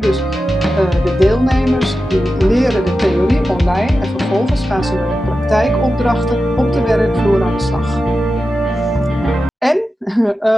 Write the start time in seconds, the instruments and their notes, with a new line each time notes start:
Already playing: fingered electric bass C#2, synth keys F3 C#4 D#4 D#5, analog synth pad D#5 F5 C6 D#6
0.03 clean electric guitar C#3 F3 D#4, soft synth lead C5, closed hi-hat
0.18 closed hi-hat
0.32 soft synth lead C#5, closed hi-hat
0.48 fingered electric bass G#1, closed hi-hat
0.61 fingered electric bass D#2, snare, closed hi-hat
0.77 closed hi-hat
0.92 fingered electric bass C2, clean electric guitar C#3 F3 C4 D#4, soft synth lead C5, kick, closed hi-hat
1.07 closed hi-hat
1.22 fingered electric bass G#1, kick, closed hi-hat
1.51 fingered electric bass F1, clean electric guitar C#3 F3 C4 D#4, soft synth lead G#4, kick, closed hi-hat
1.66 clean electric guitar F3 C4 D#4, closed hi-hat
1.81 fingered electric bass G1, clean electric guitar C#3 F3 C4 D#4, snare, closed hi-hat
1.96 closed hi-hat
2.10 fingered electric bass G#1, clean electric guitar C#3 F3 C4 D#4, soft synth lead A#4, closed hi-hat
2.26 closed hi-hat
2.38 fingered electric bass A#1, clean electric guitar A#2 G3 C4 D4, synth keys G3 C4 D4, analog synth pad C5 G5 A#5 D6, kick, closed hi-hat
2.43 synth keys A#4
2.56 closed hi-hat
2.70 closed hi-hat
2.86 fingered electric bass F2, closed hi-hat
2.99 fingered electric bass D2, snare, closed hi-hat
3.30 fingered electric bass A#1, clean electric guitar A#2 G3 C4 D4, kick, closed hi-hat
3.45 closed hi-hat
3.60 fingered electric bass F2, kick, closed hi-hat
3.75 snare, closed hi-hat
3.89 fingered electric bass G2, clean electric guitar A#2 G3 C4 D4, kick, closed hi-hat
4.04 clean electric guitar G3 C4 D4, closed hi-hat
4.19 fingered electric bass A2, clean electric guitar A#2 G3 C4 D4, snare, closed hi-hat
4.34 closed hi-hat
4.48 fingered electric bass A1, clean electric guitar A#2 G3 C4 D4, kick, open hi-hat
4.64 closed hi-hat
4.77 fingered electric bass A#1, clean electric guitar A#2 F3 A3 D4, synth keys F3 A#3 D4, soft synth lead C5, analog synth pad D5 F5 A5 D6
4.82 synth keys A5
5.08 clean electric guitar A#2 F3 A3 D4, soft synth lead D5
5.23 fingered electric bass C2
5.38 fingered electric bass D2
5.67 fingered electric bass A#1, clean electric guitar A#2 F3 A3 D4
5.98 clean electric guitar A#2 F3 A3 D4, soft synth lead A#4
6.27 clean electric guitar A#2 F3 A3 D4
6.57 fingered electric bass C2, soft synth lead A#4
6.71 clean electric guitar A#2 F3 D4
6.87 fingered electric bass A1
7.14 fingered electric bass A#1, clean electric guitar A#2 F3 A3, synth keys F3 A#3 D4, analog synth pad A5
7.18 clean electric guitar D4, soft synth lead A4, synth keys A5
7.45 clean electric guitar A#2 F3 D4, soft synth lead A#4
7.61 fingered electric bass C2
7.76 fingered electric bass D2
8.06 fingered electric bass A#1, clean electric guitar A#2 F3 A3 D4
8.35 clean electric guitar A#2 F3 A3 D4, soft synth lead D5
8.65 clean electric guitar A#2 F3 A3 D4
8.95 fingered electric bass C2
9.09 clean electric guitar A#2 F3 A3 D4
9.22 fingered electric bass C#2, clean electric guitar C#3 F3 C4 D#4, synth keys F3 C#4 D#4, analog synth pad D#5 D#6
9.27 synth keys A#4, analog synth pad C6
9.34 synth keys C5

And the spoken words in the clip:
Dus uh, de deelnemers die leren de theorie online en vervolgens gaan ze met de praktijkopdrachten op de werkvloer aan de slag. En uh,